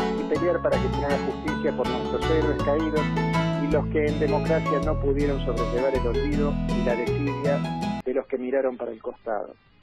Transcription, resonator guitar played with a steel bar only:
3.16 A4
3.34 E4
4.28 G#4
4.45 A4
4.66 C#5
5.57 C#5
5.78 A4
5.95 B4
6.14 G#4
6.69 B4
6.89 A4
7.06 G#4
7.27 B4
7.45 E5
7.64 G#5
7.82 G#5

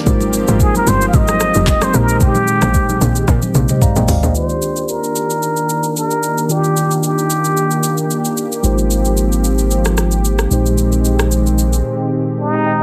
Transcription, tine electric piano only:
0.06 G#3 D#4 F4 G4 A#4 C5
1.93 A#2 G#3 D#4 G4 C5
3.70 C5 D#5
3.82 D5 F5 A#5
3.97 D#5 G5
4.09 D5 F5
4.23 C5 D#5
4.34 D#3 A#3 F4 G4 D5
6.49 D#3 A#3 F4 G4 D5
8.63 G#3 D#4 F4 G4 A#4 C5
10.50 A#2 G#3 D#4 G4 C5
12.54 G5 A#5
12.66 D#5 G5

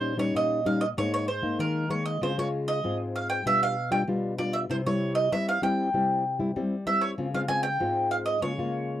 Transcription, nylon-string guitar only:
Already playing: A#2 G3 C#4 D#4
0.17 G3 C#4 D#4
0.35 A#2
0.65 G3 C#4 D#4
0.97 G#2 G#3 A#3 D#4
1.42 G#3 A#3 D#4
1.59 D#3
1.90 G#3 A#3 D#4
2.21 C#3 G#3 C4 F4
2.38 G#3 F4
2.84 G#2 G#3 C4 F4
3.46 B2 G3 D4 F4
3.91 G3 D4 F4
4.07 B2 G3 D4 F4
4.38 G3 D4 F4
4.70 C3 G3 C4 E4
4.86 G3 E4
5.32 G3 C4 E4
5.62 G3 C4 E4
5.94 C3 G3 C4 E4
6.39 G3 C4 E4
6.56 G3 C4 E4
6.86 G3 C4 E4
7.18 C#3 G#3 C4 F4
7.34 G#3 C4 F4
7.48 G#3 C4 F4
7.80 G#2 G#3 C4 F4
8.42 C#3 G#3 A#3 F4
8.58 G#3 A#3 F4

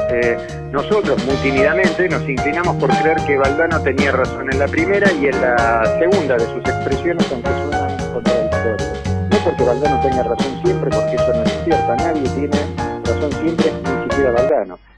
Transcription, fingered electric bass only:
Already playing: C#2
0.22 A#1
0.49 D2
1.03 D2
1.30 D#2
1.57 C2
1.83 A#1
2.10 D#3
2.38 A#1
2.64 D#3
3.18 A1
3.45 A#1
3.71 F1
3.98 F2
4.25 A#2
4.51 F2
4.78 A#2
5.31 C2
5.58 C#2
5.85 A#1
6.11 G#1
6.38 C#3
6.65 G#1
6.92 C#3
7.45 F1
7.72 F#1
7.99 A#1
8.26 C#2
8.52 F#2
8.79 C#2
9.05 F#2
9.58 D2
9.85 D#2
10.12 C2
10.38 A#1
10.65 D#3
11.19 D#2
11.72 A1
11.99 A#1
12.25 F1
12.52 F2
12.78 A#2
13.05 F2
13.32 A#2
13.58 A#1
13.85 A#1
14.11 C#2
14.38 A#1

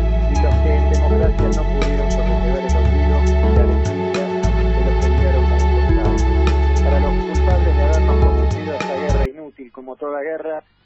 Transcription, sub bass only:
Already playing: A1
0.35 C#2
1.23 F#1
2.10 F#1
2.26 A1
2.40 F#1
2.69 C#2
4.44 A1
5.02 C#2
5.89 F#1
6.18 B1
6.34 C#2
7.06 F#1
7.35 C#2
9.09 A1

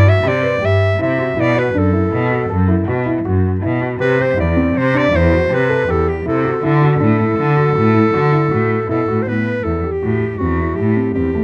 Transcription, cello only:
Already playing: G2
0.23 C3
0.62 G2
0.99 C3
1.37 B2
1.75 F#2
2.12 B2
2.50 F#2
2.88 B2
3.25 F#2
3.63 B2
4.00 C3
4.38 E2
4.76 C3
5.13 E2
5.51 C3
5.88 E2
6.26 C3
6.63 D3
7.00 A2
7.38 D3
7.76 A2
8.14 D3
8.52 A2
8.90 B2
9.09 A2
9.28 A2
9.66 E2
10.03 A2
10.41 E2
10.78 A2
11.16 E2

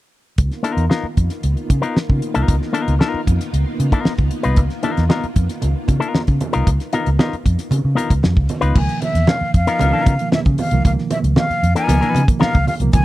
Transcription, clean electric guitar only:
0.63 B3 D#4 F4 A#4
0.90 B3 D#4 F4 A#4
1.82 B3 D#4 F4 A#4
2.34 B3 D#4 F4 A#4
2.73 B3 D#4 F4 A#4
2.99 B3 D#4 F4 A#4
3.92 B3 D#4 F4 A#4
4.43 B3 D#4 F4 B4
4.83 B3 D#4 F4 A#4
5.09 B3 D#4 F4 A#4
6.00 B3 D#4 F4 A#4
6.53 B3 D#4 F4 A#4
6.93 B3 D#4 F4 A#4
7.19 B3 D#4 F4 A#4
7.95 B3 D#4 F4 A#4
8.61 B3 D#4 F4 B4
9.67 F3 B3 D#4 A#4
9.80 F3 B3 D#4 A#4
9.93 F3 B3 D#4 A#4
11.75 F3 B3 D#4 A#4
11.87 F3 B3 D#4 A#4
12.01 F3 B3 D#4 B4
12.40 F3 B3 D#4 A#4

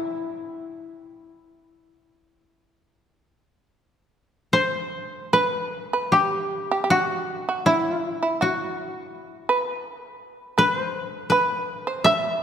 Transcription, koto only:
Already playing: E4 F#4
4.53 C5
5.33 B4
6.12 G4
6.90 F#4
7.66 E4
8.42 F#4
10.58 B4
10.75 C5
11.30 B4
12.04 E5

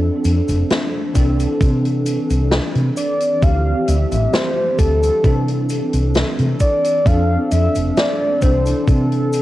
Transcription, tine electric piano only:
Already playing: F3 C4 D4 A4
1.14 E3 C4 D4 A4
3.41 E3 F3 C4 G4
5.23 E3 C4 D4 A4
7.05 F3 C4 D4 A4
8.40 E3 C4 D4 A4

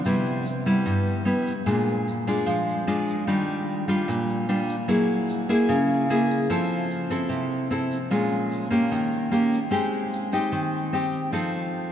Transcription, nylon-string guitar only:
0.05 C3 G3 B3 E4
0.66 G3 B3 E4
0.86 G2
1.25 G3 B3 E4
1.66 A#2 G#3 D4 F4
2.27 G#3 D4 F4
2.46 F3
2.87 G#3 D4 F4
3.27 D#3 G3 D4 F4
3.88 G3 D4 F4
4.08 A#2
4.49 G3 D4 F4
4.88 F#3 A#3 E4 G#4
5.49 A#3 E4 G#4
5.69 C#3
6.10 A#3 E4 G#4
6.50 F3 C4 E4 A4
7.10 C4 E4 A4
7.29 C3
7.71 C4 E4 A4
8.11 A#2 G#3 C#4 F4
8.71 A#3 C#4 G4
8.91 D#3
9.31 A#3 C#4 G4
9.71 G#3 C4 D#4 G4
10.32 C4 D#4 G4
10.52 D#3
10.93 C4 D#4 G4
11.33 F3 C4 D#4 A4

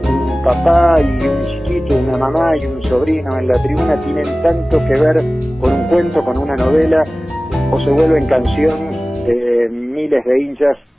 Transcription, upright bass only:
0.04 C#2
0.96 G#1
1.21 G#1
1.67 C#2
1.90 B1
2.84 F#2
3.07 F#2
3.54 B1
3.77 E2
4.47 B1
4.71 B1
4.94 B1
5.64 G2
6.35 D#2
6.58 D#2
6.81 D#2
7.52 C2
8.21 G2
8.45 G2
8.67 G2

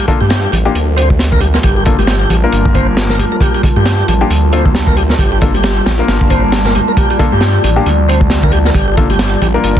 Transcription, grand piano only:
0.08 A#3 D4 F4 A4
0.65 A#3 D4 F4 G4
1.86 A#3 D4 F4 A4
2.44 A#3 D4 F4 A#4
4.21 A#3 D4 F4 G4
4.53 A#3 D4 F4 A4
5.42 A#3 D4 F4 A4
5.99 A#3 D4 F4 A#4
7.19 A#3 D4 F4 A4
7.76 A#3 D4 F4 G4
8.97 A#3 D4 F4 A4
9.54 A#3 D4 F4 A#4

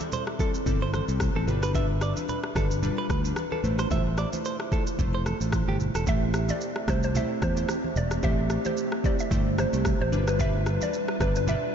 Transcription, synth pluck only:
6.09 E5
6.50 D5
6.90 C5
7.04 C5
7.17 E5
7.43 C5
7.97 D5
8.24 E5
8.66 C5
9.06 D5
9.20 E5
9.60 C5
10.01 C5
10.29 B4
10.41 E5
10.83 D5
11.22 B4
11.37 B4
11.49 E5

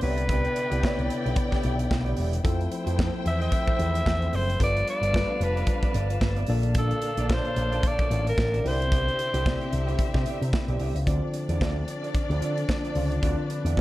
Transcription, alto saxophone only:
0.02 B4
3.27 E5
3.41 E5
4.35 C5
4.63 D5
4.90 D5
5.43 B4
6.78 A4
7.33 C5
7.87 D5
8.29 A#4
8.67 C5

